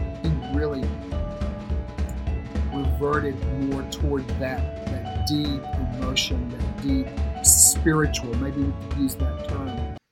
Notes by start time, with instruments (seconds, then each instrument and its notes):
Already playing: steel-string acoustic guitar A2 E3 A3 C#4 E4, clean electric guitar E5
0.13 steel-string acoustic guitar A3 C#4 E4, muted upright bass stroke, snare
0.23 upright bass C#2, steel-string acoustic guitar A2 E3 A3 C#4 E4, kick, snare, hi-hat pedal
0.42 steel-string acoustic guitar A3 C#4 E4, clean electric guitar F#5, muted upright bass stroke, snare
0.48 steel-string acoustic guitar E3, snare
0.53 upright bass D2, steel-string acoustic guitar A3 C#4 E4, clean electric guitar E5, kick, snare
0.70 steel-string acoustic guitar A3 C#4 E4, muted upright bass stroke, snare
0.82 upright bass D2, steel-string acoustic guitar A2 E3 A3 C#4 E4, kick, snare, hi-hat pedal
0.99 steel-string acoustic guitar A3 C#4 E4, muted upright bass stroke, snare
1.06 steel-string acoustic guitar E2, snare
1.11 upright bass E1, steel-string acoustic guitar B2 E3 G#3 D4 E4, clean electric guitar D5, kick, snare
1.29 steel-string acoustic guitar E3 G#3 D4 E4, muted upright bass stroke, snare
1.36 steel-string acoustic guitar E2, snare
1.40 upright bass G#1, steel-string acoustic guitar B2 E3 G#3 D4 E4, kick, snare, hi-hat pedal
1.58 steel-string acoustic guitar E3 G#3 D4 E4, muted upright bass stroke, snare
1.64 snare
1.69 upright bass A1, steel-string acoustic guitar E3 G#3 D4 E4, kick, snare
1.87 steel-string acoustic guitar E3 G#3 D4 E4, muted upright bass stroke, snare
1.97 upright bass B1, steel-string acoustic guitar E2 B2 E3 G#3 D4 E4, kick, snare, hi-hat pedal
2.16 steel-string acoustic guitar E3 G#3 D4 E4, muted upright bass stroke, snare
2.27 upright bass A1, steel-string acoustic guitar A2 E3 A3 C#4 E4, clean electric guitar E5, kick, snare
2.44 steel-string acoustic guitar A3 C#4 E4, muted upright bass stroke, snare
2.50 snare
2.55 upright bass C#2, steel-string acoustic guitar A2 E3 A3 C#4 E4, kick, snare, hi-hat pedal
2.72 steel-string acoustic guitar A3 C#4 E4, clean electric guitar F#5, muted upright bass stroke, snare
2.79 snare
2.84 upright bass D2, steel-string acoustic guitar E3 A3 C#4 E4, clean electric guitar E5, kick, snare
3.02 steel-string acoustic guitar A3 C#4 E4, muted upright bass stroke, snare
3.13 upright bass F#2, steel-string acoustic guitar A2 E3 A3 C#4 E4, kick, snare, hi-hat pedal
3.31 steel-string acoustic guitar A3 C#4 E4, muted upright bass stroke, snare
3.37 snare
3.41 upright bass A1, steel-string acoustic guitar A2 E3 A3 C#4 E4, clean electric guitar C#5, kick, snare
3.60 steel-string acoustic guitar A3 C#4 E4, muted upright bass stroke, snare
3.71 upright bass C#2, steel-string acoustic guitar A2 E3 A3 C#4 E4, kick, snare, hi-hat pedal
3.90 steel-string acoustic guitar A3 C#4 E4, muted upright bass stroke, snare
3.95 snare
4.00 upright bass D2, steel-string acoustic guitar E3 A3 C#4 E4, kick, snare
4.18 steel-string acoustic guitar A3 C#4 E4, muted upright bass stroke, snare
4.28 upright bass E2, steel-string acoustic guitar A2 E3 A3 C#4 E4, kick, snare, hi-hat pedal
4.46 steel-string acoustic guitar A3 C#4 E4, muted upright bass stroke, snare
4.52 snare
4.57 upright bass D2, steel-string acoustic guitar D3 A3 D4 F#4, clean electric guitar E5, kick, snare
4.76 steel-string acoustic guitar A3 D4 F#4, muted upright bass stroke, snare
4.81 snare
4.86 upright bass F#2, steel-string acoustic guitar D3 A3 D4 F#4, kick, snare, hi-hat pedal
5.05 steel-string acoustic guitar A3 D4 F#4, clean electric guitar F#5, muted upright bass stroke, snare
5.10 snare
5.15 upright bass F#2, steel-string acoustic guitar D3 A3 D4 F#4, clean electric guitar F#5, kick, snare
5.33 steel-string acoustic guitar A3 D4 F#4, clean electric guitar E5, muted upright bass stroke, snare
5.44 upright bass B2, steel-string acoustic guitar D3 A3 D4 F#4, clean electric guitar D5, kick, snare, hi-hat pedal
5.62 steel-string acoustic guitar A3 D4 F#4, clean electric guitar F#5, muted upright bass stroke, snare
5.73 upright bass E1, steel-string acoustic guitar E2 B2 E3 G#3 D4 E4, clean electric guitar E5, kick, snare
5.91 steel-string acoustic guitar E3 G#3 D4 E4, clean electric guitar D5, muted upright bass stroke, snare
5.97 snare
6.02 upright bass G#1, steel-string acoustic guitar E2 B2 E3 G#3 D4 E4, kick, snare, hi-hat pedal
6.20 steel-string acoustic guitar E3 G#3 D4 E4, muted upright bass stroke, snare
6.25 snare
6.31 upright bass A1, steel-string acoustic guitar E3 G#3 D4 E4, kick, snare
6.49 steel-string acoustic guitar E3 G#3 D4 E4, muted upright bass stroke, snare
6.59 upright bass G#1, steel-string acoustic guitar E2 B2 E3 G#3 D4 E4, kick, snare, hi-hat pedal
6.78 steel-string acoustic guitar E3 G#3 D4 E4, muted upright bass stroke, snare
6.88 upright bass A1, steel-string acoustic guitar A2 E3 A3 C#4 E4, clean electric guitar C#5, kick, snare
7.06 steel-string acoustic guitar A3 C#4 E4, clean electric guitar E5, muted upright bass stroke, snare
7.12 snare
7.17 upright bass C#2, steel-string acoustic guitar A2 E3 A3 C#4 E4, kick, snare, hi-hat pedal
7.35 steel-string acoustic guitar A3 C#4 E4, clean electric guitar F#5, snare
7.41 snare
7.46 upright bass E2, steel-string acoustic guitar E3 A3 C#4 E4, clean electric guitar E5, kick, snare
7.64 steel-string acoustic guitar A3 C#4 E4, clean electric guitar F#5, muted upright bass stroke, snare
7.75 upright bass C#2, steel-string acoustic guitar A2 E3 A3 C#4 E4, kick, snare, hi-hat pedal
7.93 steel-string acoustic guitar A3 C#4 E4, snare
8.04 upright bass A1, steel-string acoustic guitar A2 E3 A3 C#4 E4, clean electric guitar E5, kick, snare
8.22 steel-string acoustic guitar A3 C#4 E4, clean electric guitar C#5, muted upright bass stroke, snare
8.33 upright bass D2, steel-string acoustic guitar A2 E3 A3 C#4 E4, clean electric guitar C#5, kick, snare, hi-hat pedal
8.51 steel-string acoustic guitar A3 C#4 E4, muted upright bass stroke, snare
8.57 snare
8.62 upright bass F#2, steel-string acoustic guitar E3 A3 C#4 E4, kick, snare
8.80 steel-string acoustic guitar A3 C#4 E4, muted upright bass stroke, snare
8.90 upright bass F#2, steel-string acoustic guitar A2 E3 A3 C#4 E4, kick, snare, hi-hat pedal
9.08 upright bass F#2, steel-string acoustic guitar A3 C#4 E4, snare
9.19 upright bass D2, steel-string acoustic guitar D3 A3 D4 F#4, clean electric guitar D5, kick, snare
9.37 steel-string acoustic guitar A3 D4 F#4, clean electric guitar D5, muted upright bass stroke, snare
9.48 upright bass F#2, steel-string acoustic guitar D3 A3 D4 F#4, kick, snare, hi-hat pedal
9.66 steel-string acoustic guitar A3 D4 F#4, clean electric guitar F#5, muted upright bass stroke, snare
9.77 upright bass A2, steel-string acoustic guitar D3 A3 D4 F#4, kick, snare